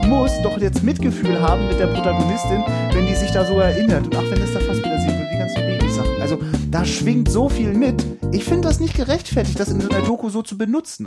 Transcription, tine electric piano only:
\new Staff \with { instrumentName = "Tine electric piano" } { \time 6/8 \key g \dorian \tempo 4. = 83 << { r2. | r2. | r2 bes''4 | r2. |
r2. | r2. | r2. | } \\ { <g bes c' ees' bes'>4 r4 <f a d' ees' g'>8. r16 | <f bes c' d' a'>8 <f bes c' d' e'>8 <f bes c' d' a'>8. r16 <f bes c' d' a'>8 <f bes c' d' a'>8~ | <f bes c' d' a'>4 r4 <f bes c' d' f'>8. r16 | <f bes c' d' a'>8 <f bes c' d' e'>8 <f bes c' d' f'>8. r16 <f bes c' d' g'>8 <f bes c' d' a'>8 |
<g a c' ees' a'>4 r4 <fis a c' d' a'>8. r16 | <g bes d' f' bes'>8 <g bes d' f' bes'>8 <g bes d' f' bes'>8. r16 <g bes d' f' bes'>8 <g bes d' f' bes'>8 | r2 <ges bes des' fes' aes'>8. r16 | } >> }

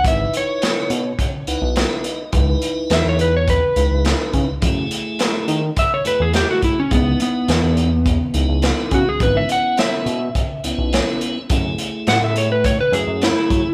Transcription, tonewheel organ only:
\new Staff \with { instrumentName = "Tonewheel organ" } { \time 4/4 \key cis \minor \tempo 4 = 105 << { r2 r8 fis''8 e''8 dis''8 | r1 | r1 | r1 |
r1 | r1 | } \\ { <dis' e' b'>4.~ <dis' e' b'>16 r8. <dis' e' b'>4. | <dis' e' b'>4.~ <dis' e' b'>16 r8. <dis' e' b'>4. | <a e' gis'>4.~ <a e' gis'>16 r8. <a e' gis'>4. | <b dis' e'>4.~ <b dis' e'>16 r8. <b dis' e'>4. |
<b cis' e'>4.~ <b cis' e'>16 r8. <b cis' e'>4. | <a e' gis'>4.~ <a e' gis'>16 r8. <a e' gis'>4. | } >> }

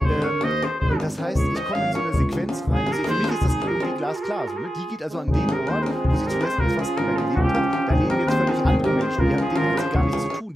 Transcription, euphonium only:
\new Staff \with { instrumentName = "Euphonium" } { \time 7/8 \key aes \major \tempo 4 = 161 r2. c'8~ | c'8 r2 r8 des'8~ | des'8 r2 r8 c'8~ | c'8 r2 r8 c'8 |
c'2.~ c'8 | des'2.~ des'8 | c'2.~ c'8 | des'2. r8 | }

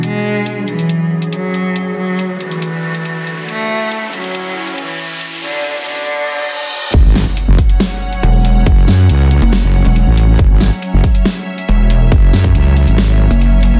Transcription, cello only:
\new Staff \with { instrumentName = "Cello" } { \clef bass \time 4/4 \key fis \minor \tempo 4 = 139 gis4. e4. fis4~ | fis8 fis4 e2~ e8 | a4. fis4. e4~ | e8 d4 d2~ d8 |
r1 | r1 | r1 | r1 | }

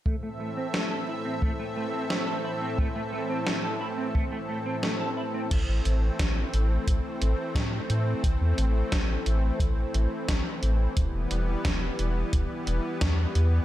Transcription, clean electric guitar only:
\new Staff \with { instrumentName = "Clean electric guitar" } { \time 4/4 \key a \minor \tempo 4 = 88 a16 a16 a16 c'16 a16 a'16 e'16 c'16 a16 a16 a16 c'16 a16 a'16 e'16 c'16 | a16 a16 a16 c'16 a16 a'16 e'16 c'16 a16 a16 a16 c'16 a16 a'16 e'16 c'16 | r1 | r1 |
r1 | }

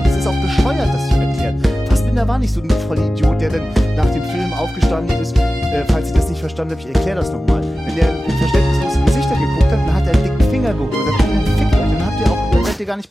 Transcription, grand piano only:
<<
  \new Staff \with { instrumentName = "Grand piano" } { \time 4/4 \key aes \major \tempo 4 = 113 <des' f' aes' f''>8. r16 <des' f' aes' aes''>8 <des' f' aes' f''>8 <des' f' aes' f''>8. r16 <des' f' aes' bes'>8 <c' ees' aes' ees''>8~ | <c' ees' aes' ees''>8 r8 <c' ees' aes' ees''>8 <c' ees' aes' ees''>8 <c' ees' aes' f''>8. r16 <c' ees' aes' ees''>8 <des' f' bes' f''>8~ | <des' f' bes' f''>8 r8 <des' f' bes' f''>8 <des' f' bes' f''>8 <des' f' bes' f''>8. r16 <des' f' bes' f''>8 <ees' g' bes' f''>8~ | <ees' g' bes' f''>8 r8 <ees' g' bes' f''>8 <ees' g' bes' f''>8 <ees' g' bes' f''>8. r16 <ees' g' bes' f''>8. r16 |
<f' aes' des''>8 <f' aes' des''>8 <f' aes' des''>8. r16 <f' aes' des''>8. r16 <f' aes' des''>8 <ees' aes' c''>8~ | <ees' aes' c''>8 <ees' aes' bes'>8 <ees' aes' ees''>8. r16 <ees' aes' ees''>8. r16 <ees' aes' c''>8 <f' bes' des''>8 | }
  \new Staff \with { instrumentName = "Grand piano" } { \clef bass \time 4/4 \key aes \major des4. r2 aes,8~ | aes,4 r2 r8 bes,8~ | bes,4 r2 r8 ees8~ | ees4 r2. |
des4. r2 aes,8~ | aes,4 r2 r8 bes,8 | }
>>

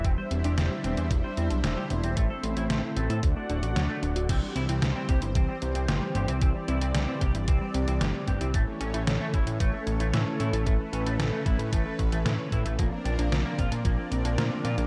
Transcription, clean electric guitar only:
\new Staff \with { instrumentName = "Clean electric guitar" } { \time 4/4 \key c \lydian \tempo 4 = 113 c'16 c''16 r16 g'16 c'16 r16 c'16 c''16 r16 c''16 c'16 r16 c'16 g'16 r16 c'16 | a16 a'16 r16 e'16 a16 r16 a16 a'16 r16 d'16 d16 r16 d16 a16 r16 d16 | c'16 r16 e'16 c'16 r16 c'16 g'16 r16 c'16 c'16 r16 c'16 g'16 r16 g'16 c'16 | c'16 r16 e'16 c'16 r16 c'16 g'16 r16 c'16 c'16 r16 c'16 g'16 r16 g'16 c'16 |
a16 r16 cis'16 a16 r16 a16 e'16 r16 a16 a16 r16 a16 e'16 r16 e'16 a16 | a16 r16 cis'16 a16 r16 a16 e'16 r16 a16 a16 r16 a16 e'16 r16 e'16 a16 | bes16 r16 d'16 bes16 r16 bes16 f'16 r16 bes16 bes16 r16 bes16 f'16 r16 f'16 bes16 | }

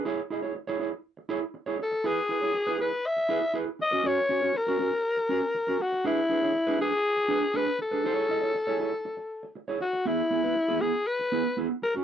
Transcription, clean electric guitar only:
\new Staff \with { instrumentName = "Clean electric guitar" } { \time 4/4 \key e \major \tempo 4 = 120 <e' gis' cis''>16 r16 <e' gis' dis''>16 <e' gis' cis''>16 r16 <e' gis' cis''>16 <e' gis' cis''>16 r8. <e' gis' cis''>16 r8 <e' gis' cis''>16 r8 | <e' gis' b'>16 r16 <e' gis' b'>16 <e' gis' cis''>16 r16 <e' gis' b'>16 <e' gis' b'>16 r8. <e' gis' b'>16 r16 <e' gis' b'>16 r8 <cis' fis' ais'>16 | <cis' fis' ais'>16 r16 <cis' fis' cis''>16 <cis' fis' ais'>16 r16 <cis' fis' ais'>16 <cis' fis' ais'>16 r8. <cis' fis' ais'>16 r8 <cis' fis' ais'>16 r8 | <d' gis' b'>16 r16 <d' gis' b'>16 <d' gis' cis''>16 r16 <d' gis' b'>16 <d' gis' b'>16 r8. <d' gis' b'>16 r16 <d' gis' b'>16 r8 <d' gis' b'>16 |
<e' gis' cis''>8 <e' gis' dis''>16 <e' gis' cis''>16 r16 <e' gis' cis''>16 <e' gis' cis''>16 r4. <e' gis' cis''>16 r8 | <b e' gis'>16 r16 <b e' gis'>16 <b e' b'>16 r16 <b e' gis'>16 <b e' gis'>16 r8. <b e' gis'>16 r16 <b e' gis'>16 r8 <cis' fis' ais'>16 | }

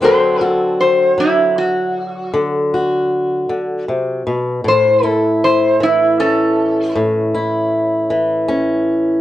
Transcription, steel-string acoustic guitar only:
\new Staff \with { instrumentName = "Steel-string acoustic guitar" } { \clef bass \time 12/8 \key d \major \tempo 4. = 52 << { <fis c' fis' a'>8 fis'2. fis'2~ fis'8 | r8 e'4. cis'4. e'4. cis'4 | } \\ { d4. fis4. d4. d8 c8 b,8 | a,4. e4. a,4. e4. | } >> }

